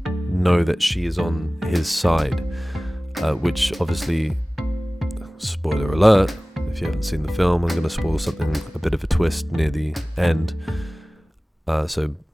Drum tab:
CP |------------x---|------x-----x---|------------x---|------x-----x---|
SD |-----------ro--o|------o---oro---|-----------ro---|------o---oro---|
BD |----------------|o--o----o--o--o-|o--o-------o--o-|o--o----o--o--o-|

CP |------x---------|
SD |------o----r----|
BD |o--o-------o----|